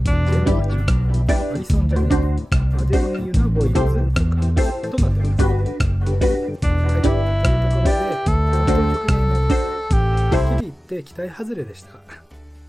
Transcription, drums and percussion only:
0.06 kick, closed hi-hat
0.33 closed hi-hat
0.47 kick, closed hi-hat
0.88 kick, cross-stick, closed hi-hat
1.14 closed hi-hat
1.29 kick, open hi-hat
1.55 closed hi-hat
1.70 kick, closed hi-hat
1.96 closed hi-hat
2.11 kick, closed hi-hat
2.38 closed hi-hat
2.52 kick, cross-stick, closed hi-hat
2.79 closed hi-hat
2.93 kick, open hi-hat
3.34 kick, closed hi-hat
3.61 closed hi-hat
3.75 kick, closed hi-hat
4.16 kick, cross-stick, closed hi-hat
4.42 closed hi-hat
4.57 kick, open hi-hat
4.83 closed hi-hat
4.98 kick, closed hi-hat
5.25 closed hi-hat
5.39 kick, closed hi-hat
5.66 closed hi-hat
5.80 kick, cross-stick, closed hi-hat
6.06 closed hi-hat
6.21 kick, open hi-hat
6.62 kick, closed hi-hat
6.89 closed hi-hat
7.04 kick, closed hi-hat
7.45 kick, cross-stick, closed hi-hat
7.71 closed hi-hat
7.86 kick, open hi-hat
8.12 closed hi-hat
8.26 kick, closed hi-hat
8.53 closed hi-hat
8.67 kick, closed hi-hat
8.94 closed hi-hat
9.08 kick, cross-stick, closed hi-hat
9.35 closed hi-hat
9.50 kick, open hi-hat
9.91 kick, closed hi-hat
10.17 closed hi-hat
10.32 kick, open hi-hat

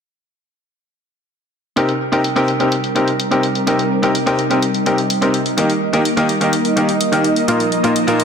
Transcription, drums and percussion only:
1.77 closed hi-hat
1.89 closed hi-hat
2.12 closed hi-hat
2.24 closed hi-hat
2.36 closed hi-hat
2.48 closed hi-hat
2.60 closed hi-hat
2.72 closed hi-hat
2.84 closed hi-hat
2.96 closed hi-hat
3.08 closed hi-hat
3.20 closed hi-hat
3.31 closed hi-hat
3.43 closed hi-hat
3.55 closed hi-hat
3.67 closed hi-hat
3.79 closed hi-hat
4.03 closed hi-hat
4.15 closed hi-hat
4.27 closed hi-hat
4.39 closed hi-hat
4.51 closed hi-hat
4.62 closed hi-hat
4.74 closed hi-hat
4.86 closed hi-hat
4.98 closed hi-hat
5.10 closed hi-hat
5.22 closed hi-hat
5.34 closed hi-hat
5.46 closed hi-hat
5.58 closed hi-hat
5.70 closed hi-hat
5.93 closed hi-hat
6.05 closed hi-hat
6.17 closed hi-hat
6.29 closed hi-hat
6.41 closed hi-hat
6.53 closed hi-hat
6.65 closed hi-hat
6.77 closed hi-hat
6.89 closed hi-hat
7.01 closed hi-hat
7.13 closed hi-hat
7.24 closed hi-hat
7.36 closed hi-hat
7.48 closed hi-hat
7.60 closed hi-hat
7.72 closed hi-hat
7.84 closed hi-hat
7.96 closed hi-hat
8.08 closed hi-hat
8.20 closed hi-hat

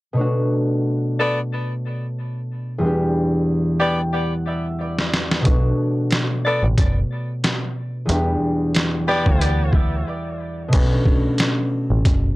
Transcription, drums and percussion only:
4.99 snare
5.14 snare
5.32 snare
5.45 kick, closed hi-hat
6.11 snare, closed hi-hat
6.78 kick, closed hi-hat
7.44 snare, closed hi-hat
8.09 closed hi-hat
8.75 snare, closed hi-hat
9.09 snare
9.26 kick
9.41 closed hi-hat
9.73 kick
10.73 kick, closed hi-hat, crash
11.06 kick
11.38 snare, closed hi-hat
12.05 kick, closed hi-hat

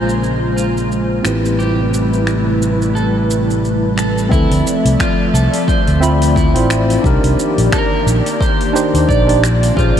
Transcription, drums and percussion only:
0.09 shaker
0.24 shaker
0.58 shaker
0.77 shaker
0.92 shaker
1.25 finger snap, shaker
1.45 shaker
1.60 shaker
1.94 shaker
2.13 shaker
2.27 finger snap, shaker
2.62 shaker
2.82 shaker
2.96 shaker
3.30 shaker
3.50 shaker
3.65 shaker
3.98 finger snap, shaker
4.18 shaker
4.32 kick, shaker
4.52 open hi-hat
4.67 shaker
4.86 open hi-hat, shaker
5.00 finger snap, kick, shaker
5.35 shaker
5.54 open hi-hat, shaker
5.68 kick, shaker
5.87 open hi-hat
6.03 shaker
6.22 open hi-hat, shaker
6.36 kick, shaker
6.56 open hi-hat
6.70 finger snap, shaker
6.90 open hi-hat, shaker
7.04 kick, shaker
7.24 open hi-hat
7.39 shaker
7.58 open hi-hat, shaker
7.72 finger snap, kick, shaker
8.08 shaker
8.26 open hi-hat, shaker
8.41 kick, shaker
8.61 open hi-hat
8.76 shaker
8.95 open hi-hat, shaker
9.09 kick, shaker
9.29 open hi-hat
9.44 finger snap, shaker
9.63 open hi-hat, shaker
9.77 kick, shaker

